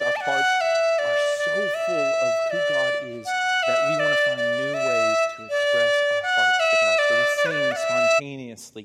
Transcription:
dizi
Already playing: D5
0.16 A5
0.21 F#5
0.61 E5
0.99 D5
1.38 D5
1.74 E5
2.46 E5
2.51 D5
3.26 F#5
3.63 E5
3.99 D5
4.37 D5
4.74 E5
5.50 D5
6.23 F#5
6.60 E5
6.99 D5
7.37 D5
7.46 B4
7.51 D5
7.72 F#5
7.76 E5

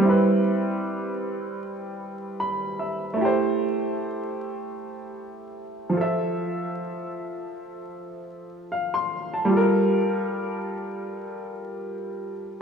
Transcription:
upright piano
Already playing: G3
0.02 C4 E4
0.09 B4
2.40 B5
2.79 E5
3.13 A3 E4
3.21 G4 C5
5.90 F3 F4
5.97 A4 E5
8.72 F5
8.94 C6
9.33 A5
9.45 G3
9.49 F4 A4
9.56 A#4

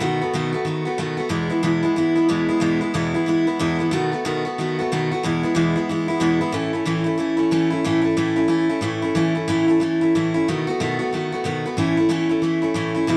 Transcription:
steel-string acoustic guitar
0.00 B2 D#3 A3 B3 F#4
0.21 A3 B3 F#4
0.33 B2 D#3 A3 B3 F#4
0.53 A3 B3 F#4
0.65 D#3 A3 B3 F#4
0.85 A3 B3 F#4
0.98 B2 D#3 A3 B3 F#4
1.17 A3 B3 F#4
1.29 E2 B2 E3 G#3 B3 E4
1.49 E3 G#3 B3 E4
1.63 E2 B2 E3 G#3 B3 E4
1.83 E3 G#3 B3 E4
1.96 E3 G#3 B3 E4
2.15 E3 G#3 B3 E4
2.29 E2 B2 E3 G#3 B3 E4
2.48 E3 G#3 B3 E4
2.60 E2 B2 E3 G#3 B3 E4
2.81 E3 G#3 B3 E4
2.94 E2 B2 E3 G#3 B3 E4
3.14 E3 G#3 B3 E4
3.26 E3 G#3 B3 E4
3.47 E3 G#3 B3 E4
3.59 E2 B2 E3 G#3 B3 E4
3.79 E3 G#3 B3 E4
3.91 B2 D#3 A3 B3 F#4
4.12 A3 B3 F#4
4.25 B2 D#3 A3 B3 F#4
4.45 A3 B3 F#4
4.58 D#3 A3 B3 F#4
4.79 A3 B3 F#4
4.92 B2 D#3 A3 B3 F#4
5.12 A3 B3 F#4
5.23 E2 B2 E3 G#3 B3 E4
5.43 E3 G#3 B3 E4
5.55 E2 B2 E3 G#3 B3 E4
5.76 E3 G#3 B3 E4
5.89 E3 G#3 B3 E4
6.08 E3 G#3 B3 E4
6.20 E2 B2 E3 G#3 B3 E4
6.41 E3 G#3 B3 E4
6.52 A2 E3 A3 C#4 E4
6.73 A3 C#4 E4
6.85 A2 E3 A3 C#4 E4
7.04 A3 C#4 E4
7.18 E3 A3 C#4 E4
7.37 A3 C#4 E4
7.51 A2 E3 A3 C#4 E4
7.70 A3 C#4 E4
7.84 A2 E3 A3 C#4 E4
8.02 A3 C#4 E4
8.17 A2 E3 A3 C#4 E4
8.36 A3 C#4 E4
8.48 E3 A3 C#4 E4
8.69 A3 C#4 E4
8.81 A2 E3 A3 C#4 E4
9.02 A3 C#4 E4
9.15 A2 E3 A3 C#4 E4
9.35 A3 C#4 E4
9.48 A2 E3 A3 C#4 E4
9.67 A3 C#4 E4
9.80 E3 A3 C#4 E4
10.01 A3 C#4 E4
10.15 A2 E3 A3 C#4 E4
10.34 A3 C#4 E4
10.48 B2 D#3 A3 B3 F#4
10.67 A3 B3 F#4
10.80 B2 D#3 A3 B3 F#4
10.99 A3 B3 F#4
11.13 D#3 A3 B3 F#4
11.32 A3 B3 F#4
11.44 B2 D#3 A3 B3 F#4
11.66 A3 B3 F#4
11.77 A2 E3 A3 C#4 E4
11.97 A3 C#4 E4
12.09 A2 E3 A3 C#4 E4
12.29 A3 C#4 E4
12.42 E3 A3 C#4 E4
12.62 A3 C#4 E4
12.74 A2 E3 A3 C#4 E4
12.95 A3 C#4 E4
13.07 E2 B2 E3 G#3 B3 E4

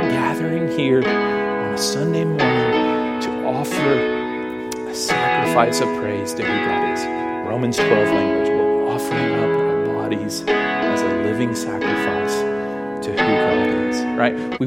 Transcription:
steel-string acoustic guitar
0.03 G#3 B3 E4
1.02 C#3 G#3
1.08 B3 E4
2.39 B2 D#3 F#3 B3 D#4 A4
2.72 F#3 B3 D#4 A4
3.71 F#3 B3
3.77 D#4 A4
5.08 E3 F#3 B3 E4 G#4
5.42 E4 G#4
5.46 B3
6.42 F#3 B3
6.47 E4 G#4
7.78 A2 E3 G#3 C#4 E4
8.12 G#3 C#4 E4
9.11 E3 G#3
9.17 C#4 E4
10.47 C#3 G#3 B3 E4
10.82 B3 E4
10.86 G#3
11.81 C#3 G#3
11.87 B3 E4
13.17 B2 D#3 F#3 B3 D#4 A4
13.50 F#3 B3 D#4 A4
14.51 F#3 B3

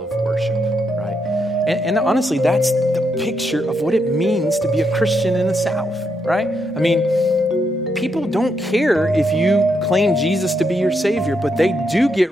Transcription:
marimba
0.11 A#2 C#5
0.19 C#5
0.26 C#5
0.33 C#5
0.41 C#5
0.48 G#3 C#5
0.55 C#5
0.63 C#5
0.72 C#5
0.79 C#5
0.88 F3 D#5
1.07 F5
1.26 G#3 D#5
1.33 D#5
1.41 D#5
1.47 D#5
1.54 D#5
1.61 F3 D#5
1.68 D#5
1.74 D#5
1.81 D#5
1.88 D#5
1.95 D#5
2.01 C4 C#5
2.38 C3 C5
2.46 C5
2.53 C5
2.60 C5
2.67 C5
2.75 F3 C5
2.82 C5
2.89 C5
2.96 C5
3.03 C5
3.14 A#3 G4
3.50 F3 A#4
3.57 A#4
3.64 A#4
3.71 A#4
3.78 A#4
3.86 A#3 A#4
3.93 A#4
4.00 A#4
4.07 A#4
4.14 A#4
4.24 F3 C5
4.43 D5
4.61 A#2 C#5
4.69 C#5
4.77 C#5
4.84 C#5
4.91 C#5
4.98 G#3 C#5
5.05 C#5
5.13 C#5
5.20 C#5
5.27 C#5
5.34 F3 C#5
5.42 C#5
5.50 C#5
5.58 C#5
5.70 G#3 D#5
6.06 F3
6.24 C5
6.43 A#3 C#5
6.78 D#3 C5
6.85 C5
6.91 C5
6.98 C5
7.05 C5
7.11 C5
7.16 F#3 C5
7.25 C5
7.31 C5
7.38 C5
7.51 A#3 F#4
7.86 F#3 A#4
8.23 A#3
8.60 F#3
8.95 G#2 D#5
9.02 D#5
9.08 D#5
9.15 D#5
9.22 D#5
9.28 A#3 D#5
9.35 D#5
9.42 D#5
9.48 D#5
9.55 D#5
9.62 D#5
9.69 D#3 D#5
9.75 D#5
9.81 D#5
9.88 D#5
9.93 D#5
10.00 D#5
10.07 A#3 F5
10.44 D#3 D#5
10.63 C#5
10.81 C4 D#5
11.17 G#2 F5
11.24 F5
11.32 F5
11.40 F5
11.48 F5
11.53 A#3 F5
11.64 F5
11.72 F5
11.79 F5
11.87 G#3 F5
11.95 F5
12.01 F5
12.09 C#5

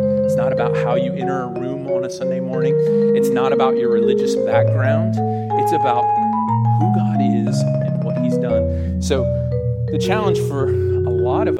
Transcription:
marimba
Already playing: F#2 G#3
0.03 C5
0.10 C5
0.17 C5
0.24 D#3 C5
0.30 C5
0.37 C5
0.44 C5
0.51 C5
0.58 D#3 A#4
0.75 C5
0.90 F#3 C#5
1.21 F#4 F#5
1.56 F4 D#5
1.88 F#4 C#5
2.21 F#3 C5
2.53 D#3 A#4
2.62 A#4
2.71 A#4
2.79 A#4
2.87 G#3 A#4
2.95 A#4
3.02 A#4
3.09 A#4
3.17 C4 A#4
3.24 A#4
3.32 A#4
3.40 A#4
3.48 A#3 A#4
3.55 A#4
3.62 A#4
3.70 A#4
3.77 A#4
3.85 G#3 A#4
3.92 A#4
4.03 G#4
4.19 C4 A#4
4.37 C5
4.52 A2 C#5
4.68 D#5
4.85 A3 E5
5.17 A4 F#5
5.50 G#4 G#5
5.57 G#5
5.65 G#5
5.73 G#5
5.81 A4 G#5
5.88 G#5
5.96 G#5
6.03 G#5
6.09 G#5
6.16 A3 G#5
6.22 G#5
6.33 B5
6.48 A#2 A#5
6.65 G#5
6.81 G#3 F#5
7.15 G#3 C#4 F5
7.47 C#3 D#5
7.54 D#5
7.60 D#5
7.68 D#5
7.74 D#5
7.81 F3 D#5
7.88 D#5
7.95 D#5
8.02 D#5
8.10 D#5
8.16 F3 B3 D#5
8.32 B4
8.50 E2 C#5
8.85 F#3
9.17 B2 D5
9.51 A#2 B4
9.88 F#3 A#4
10.04 F#4
10.22 B2 G#4
10.60 F#2 F#4
10.67 F#4
10.74 F#4
10.81 F#4
10.89 F#4
10.96 D#3 F#4
11.04 F#4
11.11 F#4
11.18 F#4
11.26 F#4
11.32 D#4 F#4
11.41 F#4
11.48 F#4

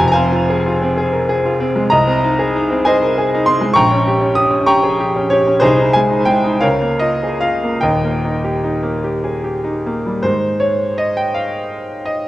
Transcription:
grand piano
0.00 F1 F2
0.08 A#5
0.12 C5 F5 G#5
0.16 C4
0.32 F4
0.50 G#4
0.66 F4
0.82 C4
0.98 G#4
1.13 A#4
1.29 G#4
1.45 F4
1.60 C4
1.76 G#3
1.90 C2 D#5 A#5
2.07 C4
2.24 D#4
2.39 G#4
2.56 D#4
2.70 C4
2.85 G#4 C5 D#5 G#5
3.02 A#4
3.18 G#4
3.34 D#4
3.46 C4 C6
3.61 G#3
3.73 A#1 G5 A#5 C#6
3.91 C#4
4.07 G4
4.21 C#4
4.35 G4 D#6
4.51 C#4
4.66 G4 G5 A#5 C#6
4.83 G#4
5.00 G4
5.16 C#4
5.30 G4 C#5
5.47 C#4
5.60 C2 D#4 G#4 C5
5.79 D#4
5.93 G#3 G#5
6.10 D#4
6.25 G#3 G5
6.44 D#4
6.60 C#2 A#4 C#5 F5
6.82 A#3
6.99 F4 D#5
7.23 G#4
7.41 F4 F5
7.63 A#3
7.81 D#1 D#2 A#4 D#5 G5
8.04 A#3
8.25 D#4
8.44 G4
8.64 D#4
8.83 A#3
9.04 G4
9.24 G#4
9.44 G4
9.65 D#4
9.86 A#3
10.06 G3
10.23 G#2 D#3 G#3 D#4 C5
10.60 C#5
10.98 D#5
11.17 G5
11.34 F5
12.05 D#5

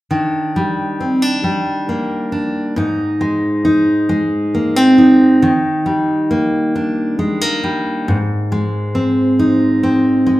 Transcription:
steel-string acoustic guitar
0.11 D#3 D4
0.56 G3
1.00 C4
1.22 D4
1.44 G3
1.89 A#3
2.32 D4
2.76 G#2 D#4
3.21 G#3
3.65 D#4
4.09 G#3
4.55 A#3
4.76 C4
4.98 D#4
5.42 D#3
5.86 G3
6.31 A#3
6.76 D4
7.19 G#3
7.41 A#3
7.64 G3
8.08 G#2
8.52 G#3
8.95 C4
9.39 D#4
9.83 C4
10.26 G#3

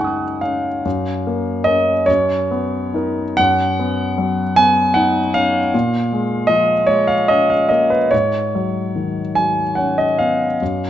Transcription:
grand piano
Already playing: F#2 C#3 G#3 D#4 A#4 F#5 G#5
0.01 C#6 D#6
0.07 F#6
0.41 C#4 F5
0.85 F#2
1.27 A#3
1.64 C#4 A#4 D#5
2.06 F#2 C#5
2.51 B3
2.94 D#4 A#4
3.37 F#2 F#5
3.79 B3
4.18 F#3
4.56 B3 G#5
4.94 D#4 F#5
5.34 C#4 F5
5.74 A#2
6.12 G#3
6.47 F3 D#5
6.87 G#3 C#5
7.07 F5
7.28 C#4 D#5
7.50 F5
7.69 A#3 D#5
7.90 B4
8.11 G#2 C#5
8.55 F#3
8.96 D#3
9.35 F#3 G#5
9.75 C#4 F#5
9.98 D#5
10.19 B3 F5
10.62 F#2

